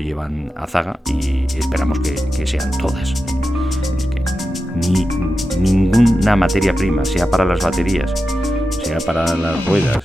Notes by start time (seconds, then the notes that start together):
1.06 C2 C3 G3 C4 D5, shaker
1.22 shaker
1.49 shaker
1.61 C4, shaker
1.77 D4, shaker
1.89 D#4
2.05 shaker
2.17 C2 C5, shaker
2.32 shaker
2.60 G3, shaker
2.73 C4, shaker
2.88 shaker
3.00 C2
3.16 shaker
3.28 C2 F3 C4, shaker
3.43 D4, shaker
3.55 D#4
3.72 shaker
3.83 C5, shaker
3.99 shaker
4.26 G3, shaker
4.39 C4, shaker
4.55 shaker
4.83 shaker
4.94 G1 C4, shaker
5.10 D4, shaker
5.22 D#4
5.38 shaker
5.50 G#1 D#3 A#4 C5, shaker
5.66 shaker
5.93 G3, shaker
6.05 C4, shaker
6.22 shaker
6.49 shaker
6.61 G#1 C4, shaker
6.76 D4, shaker
6.89 D#4
7.05 shaker
7.17 C5, shaker
7.33 shaker
7.44 G#1
7.60 G3, shaker
7.72 G#1 C4 D5, shaker
7.89 shaker
8.16 shaker
8.28 C4, shaker
8.43 D4, shaker
8.56 D#4
8.72 shaker
8.83 C5, reverse cymbal, shaker
9.00 shaker
9.26 C4, shaker
9.55 high tom
9.67 mid tom
9.82 mid tom
9.94 C2 C4, kick, shaker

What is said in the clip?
llevan a zaga y esperamos que, sean todas. Que ni ninguna materia prima, sea para las baterías, sea para las ruedas,